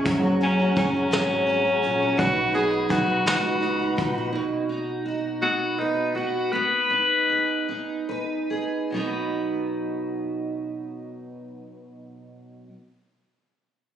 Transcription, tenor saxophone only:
X:1
M:6/8
L:1/8
Q:3/8=53
K:B
V:1 name="Tenor saxophone"
z C C4 | F G F F2 z | z3 F D F | B4 z2 |
z6 | z6 |]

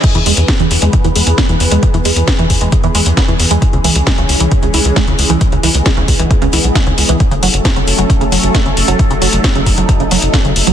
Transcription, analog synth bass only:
X:1
M:4/4
L:1/16
Q:1/4=134
K:E
V:1 name="Analog synth bass" clef=bass
z E,, E,, E,, z E,, E,, E,, z E,, E,, E,, z E,, E,, E,, | z E,, E,, E,, z E,, E,, E,, z E,, E,, E,, z E,, E,, E,, | z C,, C,, C,, z C,, C,, C,, z C,, C,, C,, z C,, C,, C,, | z C,, C,, C,, z C,, C,, C,, z C,, C,, B,,, z C,, C,, C,, |
z F,,, F,,, F,,, z F,,, F,,, F,,, z F,,, F,,, F,,, z F,,, F,,, F,,, | z F,,, F,,, F,,, z F,,, F,,, F,,, z F,,, F,,, F,,, z F,,, F,,, F,,, |]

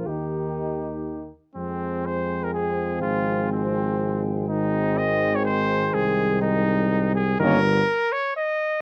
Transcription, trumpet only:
X:1
M:3/4
L:1/16
Q:1/4=123
K:Eb
V:1 name="Trumpet"
G8- G2 z2 | [K:Fm] C4 c3 B A4 | F4 C6 z2 | E4 e3 d c4 |
A4 E6 A2 | [K:Ebmix] B6 d2 e4 |]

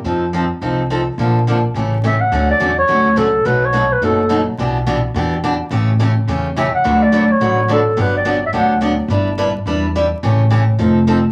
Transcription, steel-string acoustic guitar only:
X:1
M:4/4
L:1/8
Q:"Swing" 1/4=212
K:Fmix
V:1 name="Steel-string acoustic guitar"
[F,CEA] z [F,CEA] z [F,CEA] z [F,CEA] z | [D,F,B,DA] z [D,F,B,DA] z [^C,=E,A,^CG] z [C,E,A,CG] z | [K:D] [D,F,A,CF] z [D,F,A,CF] z [D,F,A,CF] z [D,F,A,CF] z | [B,,F,A,^DF] z [B,,F,A,DF] z [B,,F,A,DF] z [B,,F,A,DF] z |
[B,,E,B,DG] z [B,,E,B,DG] z [B,,E,B,DG] z [B,,E,B,DG] z | [C,E,A,CG] z [C,E,A,CG] z [C,E,A,CG] z [C,E,A,CG] z | [D,F,A,DFB] z [D,F,A,DFB] z [D,F,A,DFB] z [D,F,A,DFB] z | [D,F,B,DG] z [D,F,B,DG] z [D,F,B,DG] z [D,F,B,DG] z |
[G,DEB] z [G,DEB] z [G,DEB] z [G,DEB] z | [C,E,A,CG] z [C,E,A,CG] z [=F,=C_EA] z [F,CEA] z |]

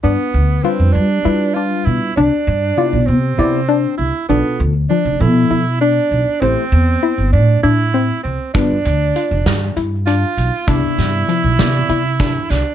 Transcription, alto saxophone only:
X:1
M:7/8
L:1/8
Q:1/4=99
K:Gmix
V:1 name="Alto saxophone"
B,2 C D2 F E | D3 C3 E | B, z D E2 D2 | C3 D E2 C |
D4 z F2 | E6 D |]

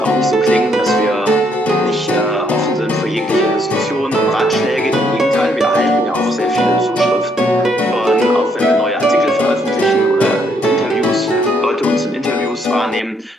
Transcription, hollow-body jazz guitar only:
X:1
M:4/4
L:1/8
Q:"Swing" 1/4=148
K:Edor
V:1 name="Hollow-body jazz guitar"
z A2 B =c2 A2 | ^G2 F4 z2 | G2 B2 A A3 | B c2 d3 z2 |
B2 d2 c B2 A | B2 e2 d c2 B | G2 B2 A G E F | ^G6 z2 |]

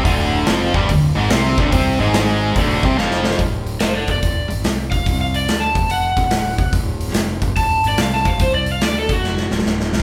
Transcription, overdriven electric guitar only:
X:1
M:4/4
L:1/8
Q:"Swing" 1/4=144
K:Clyd
V:1 name="Overdriven electric guitar" clef=bass
[D,,D,]2 [=F,,=F,] [G,,G,] D,, [_A,,_A,] [C,C] [D,,D,] | [C,C] [_A,,_A,]3 [D,,D,] [C,C] [=F,,=F,]2 | z8 | z8 |
z8 | z8 |]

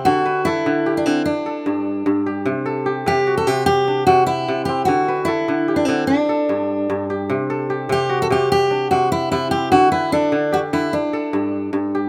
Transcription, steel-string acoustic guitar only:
X:1
M:12/8
L:1/16
Q:3/8=99
K:Clyd
V:1 name="Steel-string acoustic guitar"
F4 E4- E D C2 D8- D2 z2 | z6 G3 A G2 G4 F2 E4 G2 | F4 E4- E D C2 D8- D2 z2 | z6 G3 A G2 G4 F2 E2 E2 G2 |
F2 E2 D4 F2 E2 D8 z4 |]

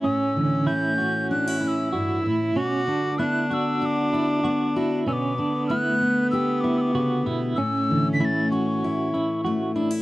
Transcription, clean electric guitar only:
X:1
M:4/4
L:1/8
Q:1/4=96
K:Amix
V:1 name="Clean electric guitar"
C D, E F2 E F E | C D E F2 E F E | C D E z2 E F E | C D, E F2 E F E |]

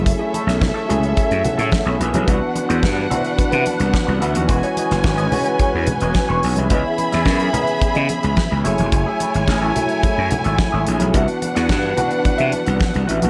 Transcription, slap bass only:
X:1
M:4/4
L:1/16
Q:1/4=108
K:F#dor
V:1 name="Slap bass" clef=bass
F,,, z2 B,,,2 z C,,2 z F,, z A,, z B,,, ^A,,, B,,, | =C,, z2 E,, =G,,2 z3 =C, z C,, z C,, =D,, ^D,, | E,,, z2 F,,, G,,,2 z3 E,, z E,,, z E,,, B,,, =C,, | C,, z2 E,, F,,2 z3 C, z C,, z C,, F,,, =F,,, |
F,,, z2 G,,, A,,,2 z3 F,, z G,,, z G,,, ^A,,, B,,, | =C,, z2 E,, =G,,2 z3 =C, z C,, z C,, A,,, ^A,,, |]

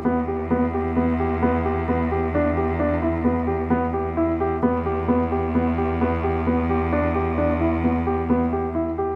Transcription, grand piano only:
X:1
M:5/4
L:1/8
Q:1/4=131
K:Em
V:1 name="Grand piano"
B, G B, G B, G B, G B, G | D G D E B, G B, G E G | B, G B, G B, G B, G B, G | D G D E B, G B, G E G |]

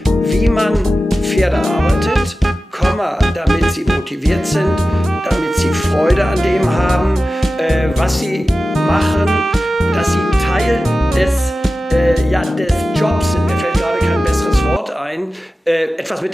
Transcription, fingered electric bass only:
X:1
M:4/4
L:1/16
Q:"Swing 16ths" 1/4=114
K:Fm
V:1 name="Fingered electric bass" clef=bass
F,,, z F,,,2 z F,,, F,,, z F,,, z C,,2 z E,,3 | F,, z F,, z2 F,, z2 F,, z F,, F,, z F,, z2 | F,, z E, F,, F,, F,,2 z3 F,,2 F,, z C,,2- | C,,2 B,, C,, C,, C,,2 z3 C,,2 C,,2 z2 |
F,, z E, F,, F,, F,,2 z3 F,,2 F,, z C,,2- | C,,2 B,, C,, C,, C,,2 z3 C,,2 C,,2 z2 | F,, z E, F,, F,, F,,2 z3 F,,2 D,, z C,,2 |]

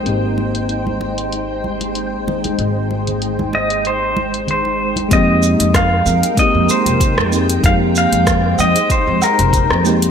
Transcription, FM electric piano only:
X:1
M:4/4
L:1/8
Q:"Swing 16ths" 1/4=95
K:Fm
V:1 name="FM electric piano"
[A,B,CEG]8- | [A,B,CEG]8 | [A,B,CEG]4 [A,B,CEG]3 [A,B,CEG] | [A,B,CEG]6- [A,B,CEG] [A,B,CEG] |]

